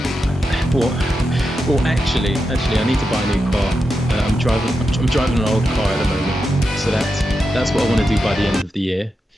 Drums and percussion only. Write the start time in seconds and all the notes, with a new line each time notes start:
0.05 snare, open hi-hat
0.23 kick, open hi-hat
0.43 kick, open hi-hat
0.53 kick
0.62 kick, open hi-hat
0.72 kick
0.82 snare, open hi-hat
1.00 kick, open hi-hat
1.10 kick
1.20 kick, open hi-hat
1.39 kick, open hi-hat
1.58 snare, open hi-hat
1.77 kick, open hi-hat
1.97 kick, open hi-hat
2.07 kick
2.17 kick, open hi-hat
2.26 kick
2.35 snare, open hi-hat
2.55 kick, open hi-hat
2.66 kick
2.75 kick, open hi-hat
2.94 kick, open hi-hat
3.13 snare, open hi-hat
3.33 kick, open hi-hat
3.53 kick, open hi-hat
3.62 kick
3.71 kick, open hi-hat
3.82 kick
3.91 snare, open hi-hat
4.10 kick, open hi-hat
4.20 kick
4.28 kick, open hi-hat
4.47 kick, open hi-hat
4.68 snare, open hi-hat
4.88 kick, open hi-hat
5.08 kick, open hi-hat
5.18 kick
5.27 kick, open hi-hat
5.37 kick
5.47 snare, open hi-hat
5.66 kick, open hi-hat
5.75 kick
5.85 kick, open hi-hat
6.05 kick, open hi-hat
6.24 high tom
6.43 snare
6.62 kick, crash
7.01 snare, crash
7.21 kick
7.31 kick
7.40 kick, crash
7.78 snare, crash
7.98 kick
8.07 kick
8.17 kick, crash
8.54 snare, crash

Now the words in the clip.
Well, well, actually, actually, I need to buy a new car. Uh, I'm driving. I'm, I'm driving an old car at the moment, so that's that's what I want to do by the end of the year.